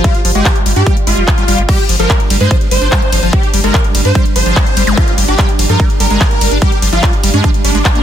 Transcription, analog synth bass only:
0, 0, Header, 1, 2, 480
1, 0, Start_track
1, 0, Tempo, 410959
1, 50, Time_signature, 4, 2, 24, 8
1, 9377, End_track
2, 0, Start_track
2, 0, Title_t, "Analog synth bass"
2, 0, Program_c, 0, 38
2, 290, Note_on_c, 0, 31, 97
2, 370, Note_off_c, 0, 31, 0
2, 410, Note_on_c, 0, 31, 82
2, 490, Note_off_c, 0, 31, 0
2, 770, Note_on_c, 0, 31, 93
2, 850, Note_off_c, 0, 31, 0
2, 890, Note_on_c, 0, 43, 84
2, 970, Note_off_c, 0, 43, 0
2, 1250, Note_on_c, 0, 31, 93
2, 1330, Note_off_c, 0, 31, 0
2, 1370, Note_on_c, 0, 29, 83
2, 1450, Note_off_c, 0, 29, 0
2, 1730, Note_on_c, 0, 31, 96
2, 1810, Note_off_c, 0, 31, 0
2, 1850, Note_on_c, 0, 31, 81
2, 1930, Note_off_c, 0, 31, 0
2, 2210, Note_on_c, 0, 31, 97
2, 2290, Note_off_c, 0, 31, 0
2, 2330, Note_on_c, 0, 31, 84
2, 2409, Note_off_c, 0, 31, 0
2, 2690, Note_on_c, 0, 31, 94
2, 2769, Note_off_c, 0, 31, 0
2, 2810, Note_on_c, 0, 43, 82
2, 2890, Note_off_c, 0, 43, 0
2, 3170, Note_on_c, 0, 31, 93
2, 3249, Note_off_c, 0, 31, 0
2, 3290, Note_on_c, 0, 31, 81
2, 3370, Note_off_c, 0, 31, 0
2, 3650, Note_on_c, 0, 31, 94
2, 3730, Note_off_c, 0, 31, 0
2, 3770, Note_on_c, 0, 31, 82
2, 3850, Note_off_c, 0, 31, 0
2, 4130, Note_on_c, 0, 31, 100
2, 4209, Note_off_c, 0, 31, 0
2, 4250, Note_on_c, 0, 31, 85
2, 4329, Note_off_c, 0, 31, 0
2, 4610, Note_on_c, 0, 31, 93
2, 4690, Note_off_c, 0, 31, 0
2, 4730, Note_on_c, 0, 43, 82
2, 4809, Note_off_c, 0, 43, 0
2, 5090, Note_on_c, 0, 31, 93
2, 5169, Note_off_c, 0, 31, 0
2, 5210, Note_on_c, 0, 31, 85
2, 5290, Note_off_c, 0, 31, 0
2, 5570, Note_on_c, 0, 31, 96
2, 5649, Note_off_c, 0, 31, 0
2, 5690, Note_on_c, 0, 31, 82
2, 5769, Note_off_c, 0, 31, 0
2, 6050, Note_on_c, 0, 31, 100
2, 6130, Note_off_c, 0, 31, 0
2, 6170, Note_on_c, 0, 31, 80
2, 6250, Note_off_c, 0, 31, 0
2, 6530, Note_on_c, 0, 31, 95
2, 6610, Note_off_c, 0, 31, 0
2, 6650, Note_on_c, 0, 43, 84
2, 6730, Note_off_c, 0, 43, 0
2, 7010, Note_on_c, 0, 31, 96
2, 7090, Note_off_c, 0, 31, 0
2, 7130, Note_on_c, 0, 31, 81
2, 7210, Note_off_c, 0, 31, 0
2, 7490, Note_on_c, 0, 31, 98
2, 7569, Note_off_c, 0, 31, 0
2, 7610, Note_on_c, 0, 31, 82
2, 7690, Note_off_c, 0, 31, 0
2, 7970, Note_on_c, 0, 31, 98
2, 8050, Note_off_c, 0, 31, 0
2, 8090, Note_on_c, 0, 31, 85
2, 8170, Note_off_c, 0, 31, 0
2, 8450, Note_on_c, 0, 31, 96
2, 8530, Note_off_c, 0, 31, 0
2, 8570, Note_on_c, 0, 43, 83
2, 8650, Note_off_c, 0, 43, 0
2, 8930, Note_on_c, 0, 31, 94
2, 9010, Note_off_c, 0, 31, 0
2, 9050, Note_on_c, 0, 31, 83
2, 9130, Note_off_c, 0, 31, 0
2, 9377, End_track
0, 0, End_of_file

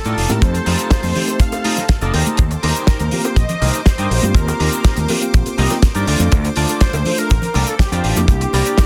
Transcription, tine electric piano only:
0, 0, Header, 1, 2, 480
1, 0, Start_track
1, 0, Tempo, 491803
1, 409, Time_signature, 4, 2, 24, 8
1, 8642, End_track
2, 0, Start_track
2, 0, Title_t, "Tine electric piano"
2, 0, Program_c, 0, 4
2, 277, Note_on_c, 0, 57, 90
2, 284, Note_on_c, 0, 60, 82
2, 291, Note_on_c, 0, 63, 87
2, 297, Note_on_c, 0, 67, 99
2, 1094, Note_off_c, 0, 57, 0
2, 1098, Note_off_c, 0, 60, 0
2, 1101, Note_off_c, 0, 63, 0
2, 1104, Note_off_c, 0, 67, 0
2, 1124, Note_on_c, 0, 57, 91
2, 1127, Note_on_c, 0, 60, 89
2, 1130, Note_on_c, 0, 63, 86
2, 1133, Note_on_c, 0, 67, 106
2, 1220, Note_off_c, 0, 57, 0
2, 1222, Note_off_c, 0, 60, 0
2, 1224, Note_off_c, 0, 63, 0
2, 1225, Note_off_c, 0, 67, 0
2, 1245, Note_on_c, 0, 57, 82
2, 1248, Note_on_c, 0, 60, 71
2, 1250, Note_on_c, 0, 63, 76
2, 1253, Note_on_c, 0, 67, 86
2, 1703, Note_off_c, 0, 57, 0
2, 1705, Note_off_c, 0, 60, 0
2, 1706, Note_off_c, 0, 63, 0
2, 1707, Note_off_c, 0, 67, 0
2, 1963, Note_on_c, 0, 57, 90
2, 1965, Note_on_c, 0, 60, 81
2, 1970, Note_on_c, 0, 63, 84
2, 1973, Note_on_c, 0, 69, 100
2, 2059, Note_off_c, 0, 57, 0
2, 2061, Note_off_c, 0, 60, 0
2, 2063, Note_off_c, 0, 63, 0
2, 2064, Note_off_c, 0, 69, 0
2, 3043, Note_on_c, 0, 58, 96
2, 3047, Note_on_c, 0, 60, 84
2, 3050, Note_on_c, 0, 65, 83
2, 3054, Note_on_c, 0, 67, 98
2, 3140, Note_off_c, 0, 58, 0
2, 3142, Note_off_c, 0, 60, 0
2, 3144, Note_off_c, 0, 65, 0
2, 3145, Note_off_c, 0, 67, 0
2, 3163, Note_on_c, 0, 58, 76
2, 3165, Note_on_c, 0, 60, 68
2, 3169, Note_on_c, 0, 65, 67
2, 3172, Note_on_c, 0, 67, 76
2, 3316, Note_off_c, 0, 58, 0
2, 3316, Note_off_c, 0, 60, 0
2, 3319, Note_off_c, 0, 65, 0
2, 3320, Note_off_c, 0, 67, 0
2, 4118, Note_on_c, 0, 58, 93
2, 4124, Note_on_c, 0, 60, 84
2, 4131, Note_on_c, 0, 65, 88
2, 4136, Note_on_c, 0, 67, 106
2, 4935, Note_off_c, 0, 58, 0
2, 4938, Note_off_c, 0, 60, 0
2, 4941, Note_off_c, 0, 65, 0
2, 4944, Note_off_c, 0, 67, 0
2, 4963, Note_on_c, 0, 58, 91
2, 4967, Note_on_c, 0, 60, 85
2, 4971, Note_on_c, 0, 65, 88
2, 4974, Note_on_c, 0, 67, 108
2, 5060, Note_off_c, 0, 58, 0
2, 5062, Note_off_c, 0, 60, 0
2, 5064, Note_off_c, 0, 65, 0
2, 5066, Note_off_c, 0, 67, 0
2, 5084, Note_on_c, 0, 58, 84
2, 5086, Note_on_c, 0, 60, 71
2, 5089, Note_on_c, 0, 65, 78
2, 5094, Note_on_c, 0, 67, 88
2, 5543, Note_off_c, 0, 58, 0
2, 5544, Note_off_c, 0, 60, 0
2, 5545, Note_off_c, 0, 65, 0
2, 5547, Note_off_c, 0, 67, 0
2, 5563, Note_on_c, 0, 58, 93
2, 5567, Note_on_c, 0, 60, 84
2, 5569, Note_on_c, 0, 65, 89
2, 5572, Note_on_c, 0, 70, 99
2, 5716, Note_off_c, 0, 58, 0
2, 5718, Note_off_c, 0, 60, 0
2, 5719, Note_off_c, 0, 65, 0
2, 5720, Note_off_c, 0, 70, 0
2, 5917, Note_on_c, 0, 57, 100
2, 5922, Note_on_c, 0, 62, 83
2, 5930, Note_on_c, 0, 65, 84
2, 5936, Note_on_c, 0, 69, 100
2, 6854, Note_off_c, 0, 57, 0
2, 6857, Note_off_c, 0, 62, 0
2, 6861, Note_off_c, 0, 65, 0
2, 6864, Note_off_c, 0, 69, 0
2, 6886, Note_on_c, 0, 57, 93
2, 6889, Note_on_c, 0, 62, 87
2, 6892, Note_on_c, 0, 65, 84
2, 6895, Note_on_c, 0, 69, 105
2, 6981, Note_off_c, 0, 57, 0
2, 6983, Note_off_c, 0, 62, 0
2, 6984, Note_off_c, 0, 65, 0
2, 6986, Note_off_c, 0, 69, 0
2, 7004, Note_on_c, 0, 57, 71
2, 7007, Note_on_c, 0, 62, 65
2, 7010, Note_on_c, 0, 65, 69
2, 7014, Note_on_c, 0, 69, 82
2, 7156, Note_off_c, 0, 57, 0
2, 7158, Note_off_c, 0, 62, 0
2, 7159, Note_off_c, 0, 65, 0
2, 7161, Note_off_c, 0, 69, 0
2, 7958, Note_on_c, 0, 58, 97
2, 7965, Note_on_c, 0, 62, 84
2, 7971, Note_on_c, 0, 64, 85
2, 7978, Note_on_c, 0, 67, 101
2, 8642, Note_off_c, 0, 58, 0
2, 8642, Note_off_c, 0, 62, 0
2, 8642, Note_off_c, 0, 64, 0
2, 8642, Note_off_c, 0, 67, 0
2, 8642, End_track
0, 0, End_of_file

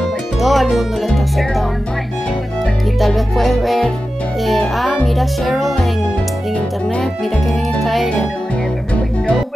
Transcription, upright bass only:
0, 0, Header, 1, 2, 480
1, 0, Start_track
1, 0, Key_signature, 3, "minor"
1, 0, Tempo, 390117
1, 379, Time_signature, 3, 2, 24, 8
1, 11603, End_track
2, 0, Start_track
2, 0, Title_t, "Upright bass"
2, 0, Program_c, 0, 32
2, 385, Note_on_c, 0, 34, 83
2, 1152, Note_off_c, 0, 34, 0
2, 1336, Note_on_c, 0, 37, 90
2, 1722, Note_off_c, 0, 37, 0
2, 1809, Note_on_c, 0, 30, 77
2, 2198, Note_off_c, 0, 30, 0
2, 2299, Note_on_c, 0, 35, 75
2, 2709, Note_off_c, 0, 35, 0
2, 2778, Note_on_c, 0, 33, 81
2, 3189, Note_off_c, 0, 33, 0
2, 3258, Note_on_c, 0, 32, 81
2, 4413, Note_off_c, 0, 32, 0
2, 4706, Note_on_c, 0, 35, 81
2, 5858, Note_off_c, 0, 35, 0
2, 6143, Note_on_c, 0, 37, 78
2, 6528, Note_off_c, 0, 37, 0
2, 6629, Note_on_c, 0, 38, 72
2, 7036, Note_off_c, 0, 38, 0
2, 7108, Note_on_c, 0, 41, 87
2, 7515, Note_off_c, 0, 41, 0
2, 7590, Note_on_c, 0, 42, 86
2, 8739, Note_off_c, 0, 42, 0
2, 9022, Note_on_c, 0, 38, 89
2, 10174, Note_off_c, 0, 38, 0
2, 10455, Note_on_c, 0, 35, 88
2, 10842, Note_off_c, 0, 35, 0
2, 10926, Note_on_c, 0, 33, 90
2, 11341, Note_off_c, 0, 33, 0
2, 11419, Note_on_c, 0, 35, 85
2, 11603, Note_off_c, 0, 35, 0
2, 11603, End_track
0, 0, End_of_file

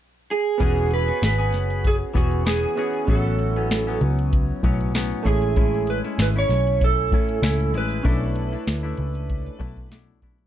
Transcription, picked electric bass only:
0, 0, Header, 1, 2, 480
1, 0, Start_track
1, 0, Tempo, 620476
1, 468, Time_signature, 4, 2, 24, 8
1, 8097, End_track
2, 0, Start_track
2, 0, Title_t, "Picked electric bass"
2, 0, Program_c, 0, 34
2, 468, Note_on_c, 0, 28, 90
2, 851, Note_off_c, 0, 28, 0
2, 947, Note_on_c, 0, 32, 84
2, 1185, Note_off_c, 0, 32, 0
2, 1185, Note_on_c, 0, 30, 73
2, 1569, Note_off_c, 0, 30, 0
2, 1663, Note_on_c, 0, 28, 71
2, 2047, Note_off_c, 0, 28, 0
2, 2384, Note_on_c, 0, 33, 103
2, 3073, Note_off_c, 0, 33, 0
2, 3104, Note_on_c, 0, 37, 86
2, 3488, Note_off_c, 0, 37, 0
2, 3583, Note_on_c, 0, 35, 65
2, 3968, Note_off_c, 0, 35, 0
2, 4065, Note_on_c, 0, 33, 85
2, 4641, Note_off_c, 0, 33, 0
2, 4785, Note_on_c, 0, 32, 85
2, 4977, Note_off_c, 0, 32, 0
2, 5023, Note_on_c, 0, 35, 87
2, 5505, Note_off_c, 0, 35, 0
2, 5505, Note_on_c, 0, 33, 72
2, 5697, Note_off_c, 0, 33, 0
2, 5744, Note_on_c, 0, 37, 83
2, 5988, Note_off_c, 0, 37, 0
2, 5988, Note_on_c, 0, 33, 80
2, 6179, Note_off_c, 0, 33, 0
2, 6228, Note_on_c, 0, 35, 99
2, 6612, Note_off_c, 0, 35, 0
2, 6710, Note_on_c, 0, 38, 76
2, 6901, Note_off_c, 0, 38, 0
2, 6949, Note_on_c, 0, 37, 86
2, 7333, Note_off_c, 0, 37, 0
2, 7426, Note_on_c, 0, 35, 81
2, 7811, Note_off_c, 0, 35, 0
2, 8097, End_track
0, 0, End_of_file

